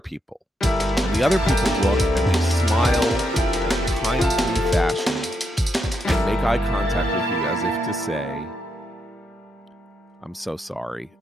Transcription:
0.61 1.73 G1 loud
0.61 1.44 G3 medium
0.61 1.98 A#3 medium
0.61 1.99 E4 medium
0.61 1.98 E4 medium
0.61 1.46 G4 medium
0.61 1.47 A4 medium
0.61 1.98 A5 medium
0.61 kick loud
0.61 closed hi-hat loud
0.61 ride loud
0.61 tambourine medium
0.65 1.47 A#4 medium
0.65 1.48 E5 medium
0.80 snare soft
0.80 closed hi-hat medium
0.80 ride medium
0.89 ride soft
0.97 snare loud
0.97 closed hi-hat loud
0.97 ride medium
0.97 tambourine medium
1.14 kick medium
1.14 closed hi-hat medium
1.14 ride medium
1.14 tambourine soft
1.23 closed hi-hat soft
1.31 closed hi-hat medium
1.31 ride medium
1.31 tambourine medium
1.46 1.96 G3 medium
1.46 1.97 G4 medium
1.46 2.85 G4 loud
1.46 1.98 A4 medium
1.46 1.98 A#4 medium
1.46 kick loud
1.46 closed hi-hat medium
1.46 ride medium
1.46 tambourine medium
1.51 1.99 G5 loud
1.57 tambourine medium
1.65 snare loud
1.65 closed hi-hat medium
1.65 ride medium
1.65 tambourine medium
1.74 tambourine soft
1.83 2.24 C2 medium
1.83 3.25 A4 medium
1.83 closed hi-hat medium
1.83 ride medium
1.91 snare soft
1.97 2.81 C4 medium
1.97 3.35 D4 medium
1.97 3.36 E4 medium
1.97 2.82 G4 medium
1.97 3.35 A#4 medium
1.97 2.83 A#4 medium
1.97 2.84 D5 medium
1.97 4.70 E5 medium
1.97 kick loud
1.97 closed hi-hat loud
1.97 ride medium
1.97 tambourine soft
2.03 2.84 E5 medium
2.17 closed hi-hat medium
2.17 ride medium
2.25 2.84 E2 loud
2.25 snare soft
2.34 snare loud
2.34 closed hi-hat medium
2.34 ride loud
2.34 tambourine soft
2.42 snare soft
2.50 closed hi-hat medium
2.50 ride medium
2.50 tambourine soft
2.60 closed hi-hat soft
2.67 closed hi-hat loud
2.67 ride medium
2.67 tambourine medium
2.82 3.00 C2 medium
2.82 3.33 C4 medium
2.82 3.33 G4 medium
2.82 5.21 G4 loud
2.82 3.34 A#4 medium
2.82 3.35 D5 medium
2.82 kick loud
2.82 closed hi-hat medium
2.82 ride medium
2.82 tambourine medium
2.88 3.35 G5 loud
2.94 tambourine medium
3.02 snare loud
3.02 closed hi-hat loud
3.02 ride medium
3.02 tambourine soft
3.05 snare loud
3.05 ride medium
3.10 kick medium
3.10 snare loud
3.10 ride medium
3.10 tambourine soft
3.15 snare medium
3.15 ride medium
3.19 4.61 A#4 medium
3.19 snare medium
3.19 closed hi-hat medium
3.19 ride medium
3.33 4.46 F1 loud
3.33 4.17 F3 medium
3.33 4.27 E4 medium
3.33 4.71 G4 medium
3.33 4.19 A4 medium
3.33 4.71 A4 medium
3.33 kick loud
3.33 closed hi-hat medium
3.33 ride loud
3.33 tambourine soft
3.37 4.20 E5 medium
3.37 4.21 G5 medium
3.53 snare soft
3.53 closed hi-hat medium
3.53 ride medium
3.62 ride soft
3.70 snare loud
3.70 closed hi-hat medium
3.70 ride loud
3.70 tambourine soft
3.87 kick medium
3.87 closed hi-hat medium
3.87 ride medium
3.87 tambourine soft
3.96 closed hi-hat soft
4.04 closed hi-hat loud
4.04 ride medium
4.04 tambourine soft
4.18 4.69 F3 loud
4.18 4.70 F4 medium
4.18 6.15 F4 loud
4.18 4.70 A4 medium
4.18 kick loud
4.18 closed hi-hat medium
4.18 ride medium
4.18 tambourine medium
4.23 4.71 E5 medium
4.23 4.72 A5 loud
4.30 tambourine medium
4.38 snare loud
4.38 closed hi-hat medium
4.38 ride medium
4.38 tambourine soft
4.47 tambourine soft
4.55 4.71 F1 medium
4.55 6.75 A4 medium
4.55 closed hi-hat medium
4.55 ride medium
4.65 snare soft
4.72 kick loud
4.72 closed hi-hat medium
4.72 ride medium
4.72 tambourine soft
4.89 closed hi-hat medium
4.89 ride medium
4.98 snare medium
4.98 tambourine soft
5.06 snare loud
5.06 closed hi-hat medium
5.06 ride medium
5.06 tambourine soft
5.15 snare soft
5.23 closed hi-hat medium
5.23 ride medium
5.23 tambourine soft
5.32 closed hi-hat soft
5.41 closed hi-hat medium
5.41 ride medium
5.41 tambourine soft
5.57 kick loud
5.57 closed hi-hat medium
5.57 ride medium
5.57 tambourine medium
5.66 tambourine medium
5.74 snare loud
5.74 closed hi-hat medium
5.74 ride loud
5.74 tambourine soft
5.83 kick medium
5.83 snare medium
5.83 tambourine soft
5.91 snare soft
5.91 closed hi-hat medium
5.91 ride medium
5.91 tambourine soft
6.01 10.02 G3 medium
6.01 closed hi-hat soft
6.06 7.07 G1 loud
6.06 9.57 A#3 medium
6.06 9.57 E4 medium
6.06 8.70 E4 medium
6.06 10.04 G4 medium
6.06 10.06 A4 medium
6.06 9.57 A5 medium
6.06 kick loud
6.06 snare loud
6.06 clap medium
6.10 10.08 A#4 medium
6.10 10.10 E5 medium

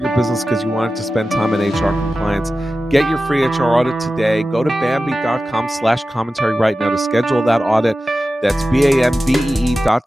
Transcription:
0.00 1.25 F#3 medium
0.00 1.27 D4 medium
0.00 1.29 E4 medium
0.00 1.70 E4 medium
0.00 1.30 D5 medium
0.00 1.70 D5 medium
0.00 1.70 F#5 medium
0.04 0.46 D4 medium
0.04 riser medium
0.47 1.74 D4 medium
1.29 1.73 F#3 medium
1.29 1.74 D4 medium
1.29 1.75 E4 medium
1.29 1.74 D5 loud
1.74 2.15 E3 loud
1.74 impact medium
2.16 3.41 E3 medium
3.00 4.68 G4 medium
3.42 3.84 E3 medium
3.85 5.12 E3 medium
4.69 5.12 G4 loud
5.12 5.52 D4 medium
5.54 6.79 D4 medium
6.38 8.06 D5 loud
6.81 7.22 D4 loud
7.23 8.50 D4 medium
8.07 8.50 D5 loud
8.50 9.11 E1 loud
8.50 8.91 E3 medium
8.50 9.88 E4 medium
8.50 9.88 B4 medium
8.50 9.88 G5 loud
8.50 closed hi-hat medium
8.61 closed hi-hat medium
8.82 closed hi-hat medium
8.92 9.88 E3 medium
8.92 closed hi-hat medium
9.03 closed hi-hat medium
9.13 9.54 D1 loud
9.13 closed hi-hat medium
9.20 closed hi-hat medium
9.27 closed hi-hat medium
9.34 finger snap medium
9.34 snare loud
9.34 closed hi-hat medium
9.41 closed hi-hat soft
9.48 closed hi-hat soft
9.55 9.76 E1 loud
9.55 closed hi-hat medium
9.67 closed hi-hat medium
9.76 9.88 E1 loud
9.76 9.88 G4 medium
9.76 closed hi-hat medium

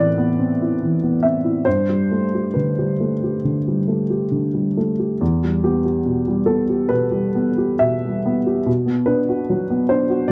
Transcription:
0.00 1.68 A2 medium
0.00 0.83 E3 soft
0.00 0.18 B3 soft
0.00 0.39 C4 soft
0.00 0.62 E4 soft
0.00 1.68 A4 medium
0.00 1.68 B4 medium
0.00 1.23 D5 medium
0.18 0.51 B3 soft
0.39 0.72 C4 soft
0.62 0.94 E4 soft
0.83 1.16 E3 soft
1.03 1.37 B3 soft
1.23 1.58 C4 soft
1.23 1.66 E5 medium
1.44 1.66 E4 soft
1.65 3.40 G2 soft
1.65 2.53 C5 medium
1.89 2.24 G3 soft
2.11 2.46 A3 soft
2.35 2.69 G4 soft
2.54 2.91 D3 soft
2.54 4.76 B4 soft
2.79 3.13 G3 soft
3.00 3.35 A3 soft
3.24 3.58 G4 soft
3.44 3.79 D3 soft
3.68 4.02 G3 soft
3.88 4.23 A3 soft
4.10 4.45 G4 soft
4.31 4.67 D3 soft
4.54 4.90 G3 soft
4.77 5.12 A3 soft
4.99 5.21 G4 soft
5.21 6.89 E2 medium
5.44 5.77 G3 soft
5.64 5.99 B3 soft
5.64 5.84 G4 medium
5.85 6.20 G4 soft
6.06 6.40 B2 soft
6.27 6.62 G3 soft
6.46 6.83 B3 soft
6.46 6.91 A4 medium
6.69 7.05 G4 soft
6.89 7.27 B2 soft
6.89 7.81 B4 medium
7.11 7.50 G3 soft
7.35 7.73 B3 soft
7.58 7.95 G4 soft
7.79 8.16 B2 soft
7.79 8.65 E5 medium
8.05 8.38 G3 soft
8.26 8.59 B3 soft
8.46 8.67 G4 soft
8.66 10.26 B2 medium
8.86 9.20 B3 soft
9.06 9.41 D4 soft
9.06 9.89 B4 medium
9.29 9.62 F#4 soft
9.50 9.82 F#3 soft
9.70 10.03 B3 soft
9.89 10.23 D4 soft
9.89 10.30 C5 medium
10.10 10.31 F#4 soft
10.28 10.31 D5 medium

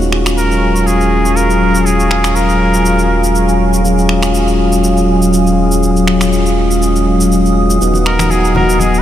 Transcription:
0.00 7.79 D#1 medium
0.00 3.82 F#3 medium
0.00 7.77 F#3 medium
0.00 3.82 G#3 medium
0.00 3.82 C#4 medium
0.00 3.82 F4 medium
0.00 7.77 F5 medium
0.00 7.77 G#5 medium
0.00 3.80 C#6 medium
0.00 shaker soft
0.12 finger snap medium
0.26 finger snap medium
0.26 shaker medium
0.37 0.88 A#4 loud
0.37 shaker medium
0.51 shaker soft
0.76 shaker medium
0.86 1.37 G#4 loud
0.86 shaker medium
1.01 shaker soft
1.26 shaker medium
1.36 1.87 A#4 medium
1.36 shaker medium
1.50 shaker soft
1.75 shaker medium
1.85 2.36 G#4 medium
1.85 shaker medium
2.00 shaker soft
2.11 finger snap medium
2.24 finger snap medium
2.24 shaker medium
2.35 3.59 A#4 medium
2.35 shaker medium
2.49 shaker soft
2.74 shaker medium
2.86 shaker medium
2.99 shaker soft
3.24 shaker medium
3.35 shaker medium
3.49 shaker soft
3.74 shaker medium
3.84 7.78 F#3 medium
3.84 7.78 G#3 medium
3.84 7.78 C#4 medium
3.84 7.78 F4 medium
3.84 9.01 D#6 medium
3.84 shaker medium
3.98 shaker soft
4.09 finger snap medium
4.23 finger snap medium
4.23 shaker medium
4.34 shaker medium
4.48 shaker soft
4.72 shaker medium
4.84 shaker medium
4.97 shaker soft
5.22 shaker medium
5.33 shaker medium
5.47 shaker soft
5.72 shaker medium
5.83 shaker medium
5.97 shaker soft
6.07 finger snap medium
6.21 finger snap medium
6.21 shaker medium
6.33 shaker medium
6.46 shaker soft
6.71 shaker medium
6.82 shaker medium
6.96 shaker soft
7.21 shaker medium
7.32 shaker medium
7.46 shaker soft
7.70 shaker medium
7.81 9.01 D#1 medium
7.81 9.01 F#3 medium
7.81 9.01 B3 medium
7.81 9.01 D#4 medium
7.81 9.01 F#4 medium
7.81 9.01 D#5 medium
7.81 9.01 F#5 medium
7.81 shaker medium
7.94 muted conga soft
7.94 shaker soft
8.06 8.32 A#4 medium
8.06 finger snap medium
8.19 finger snap medium
8.19 high conga loud
8.19 shaker medium
8.30 8.55 G#4 medium
8.30 muted conga soft
8.30 shaker medium
8.45 shaker soft
8.55 8.81 A#4 loud
8.55 muted conga soft
8.55 high conga medium
8.55 low conga loud
8.70 shaker medium
8.80 9.00 G#4 loud
8.80 muted conga soft
8.80 high conga medium
8.80 shaker medium
8.94 shaker soft

